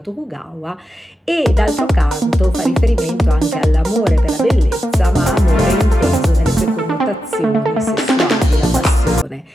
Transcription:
1.46 A#3, kick, closed hi-hat
1.57 A#4, closed hi-hat
1.68 D4, open hi-hat
1.78 C4, closed hi-hat
1.89 kick, closed hi-hat
2.00 closed hi-hat
2.11 A#4, open hi-hat
2.22 A#3, closed hi-hat
2.33 A#3, kick, closed hi-hat
2.44 A#4, closed hi-hat
2.55 D4, open hi-hat
2.65 C4, closed hi-hat
2.76 kick, closed hi-hat
2.87 closed hi-hat
2.98 A#4, open hi-hat
3.09 A#3, closed hi-hat
3.20 A#3, kick, closed hi-hat
3.31 A#4, closed hi-hat
3.42 D4, open hi-hat
3.52 C4, closed hi-hat
3.63 kick, closed hi-hat
3.74 closed hi-hat
3.85 A#4, open hi-hat
3.96 A#3, closed hi-hat
4.07 A#3, kick, closed hi-hat
4.18 A#4, closed hi-hat
4.28 D4, open hi-hat
4.39 C4, closed hi-hat
4.50 kick, closed hi-hat
4.61 closed hi-hat
4.72 A#4, open hi-hat
4.83 A#3, closed hi-hat
4.93 C3 G3 A3 F4, kick, closed hi-hat, shaker
5.05 A4, closed hi-hat, shaker
5.15 F1 D4, open hi-hat
5.26 C4, closed hi-hat, shaker
5.37 kick, closed hi-hat, shaker
5.48 closed hi-hat, shaker
5.59 F1 A4, open hi-hat
5.70 A3, closed hi-hat, shaker
5.80 A3, kick, closed hi-hat, shaker
5.92 A4, closed hi-hat, shaker
6.02 F2 D4, open hi-hat
6.13 C4, closed hi-hat, shaker
6.24 kick, closed hi-hat, shaker
6.35 closed hi-hat, shaker
6.46 F1 A4, open hi-hat
6.57 A3, closed hi-hat, shaker
6.68 A3
6.79 A4
6.89 D4
7.00 C4
7.33 A4
7.44 A3
7.55 A3
7.65 A4
7.76 A3
7.87 A3
7.98 snare
8.09 C4, snare
8.20 F4, snare
8.31 A3, snare
8.41 D3 F3 A#3 F4, kick, closed hi-hat, crash, shaker
8.52 A#4, shaker
8.63 A#1 D4, open hi-hat
8.74 C4, closed hi-hat, shaker
8.85 kick, clap, closed hi-hat, shaker
8.96 shaker
9.07 A#1 A#4, open hi-hat
9.18 A#3, closed hi-hat, shaker

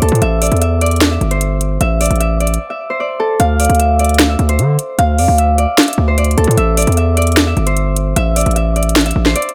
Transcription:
Already playing: C5 D5 E5
0.02 D2 A4, closed hi-hat
0.09 A2, closed hi-hat
0.15 closed hi-hat
0.22 A1 E5, closed hi-hat
0.42 D5, closed hi-hat, open hi-hat
0.47 closed hi-hat
0.52 E2, closed hi-hat
0.57 closed hi-hat
0.61 E5, closed hi-hat
0.81 D5, closed hi-hat
0.86 closed hi-hat
0.91 closed hi-hat
0.96 closed hi-hat
1.01 snare, closed hi-hat
1.11 E5
1.21 G1, closed hi-hat
1.31 C5, closed hi-hat
1.41 closed hi-hat
1.61 closed hi-hat
1.81 A1 E5, closed hi-hat
2.01 D5, closed hi-hat, open hi-hat
2.06 closed hi-hat
2.10 A1, closed hi-hat
2.16 closed hi-hat
2.20 E5, closed hi-hat
2.40 D5, closed hi-hat
2.47 closed hi-hat
2.54 closed hi-hat
2.70 E5
2.90 C5
3.00 D5
3.20 A4
3.40 D2 F5, closed hi-hat
3.60 D5, closed hi-hat, open hi-hat
3.65 closed hi-hat
3.69 D2, closed hi-hat
3.75 closed hi-hat
3.79 E5, closed hi-hat
3.99 D5, closed hi-hat
4.04 closed hi-hat
4.09 closed hi-hat
4.14 closed hi-hat
4.19 snare, closed hi-hat
4.29 E5
4.39 D2, closed hi-hat
4.49 C5, closed hi-hat
4.59 D3, closed hi-hat
4.79 closed hi-hat
4.99 D2 F5, closed hi-hat
5.18 F2 D5, open hi-hat
5.28 D2
5.38 E5, closed hi-hat
5.58 D5, closed hi-hat
5.78 snare, closed hi-hat
5.83 closed hi-hat
5.88 E5, closed hi-hat
5.93 closed hi-hat
5.98 D2
6.08 C5
6.18 D5, closed hi-hat
6.24 closed hi-hat
6.31 closed hi-hat
6.38 D2 A4, closed hi-hat
6.44 A2, closed hi-hat
6.51 closed hi-hat
6.57 A1 E5, closed hi-hat
6.77 D5, closed hi-hat, open hi-hat
6.82 closed hi-hat
6.87 E2, closed hi-hat
6.92 closed hi-hat
6.97 E5, closed hi-hat
7.17 D5, closed hi-hat
7.22 closed hi-hat
7.27 closed hi-hat
7.32 closed hi-hat
7.37 snare, closed hi-hat
7.47 E5
7.57 G1, closed hi-hat
7.67 C5, closed hi-hat
7.77 closed hi-hat
7.96 closed hi-hat
8.16 A1 E5, closed hi-hat
8.36 D5, closed hi-hat, open hi-hat
8.41 closed hi-hat
8.46 A1, closed hi-hat
8.51 closed hi-hat
8.56 E5, closed hi-hat
8.76 D5, closed hi-hat
8.83 closed hi-hat
8.89 closed hi-hat
8.96 snare, closed hi-hat
9.01 closed hi-hat
9.06 E5, closed hi-hat
9.11 closed hi-hat
9.16 A1
9.26 C5, snare
9.36 D5, closed hi-hat
9.42 closed hi-hat
9.49 closed hi-hat

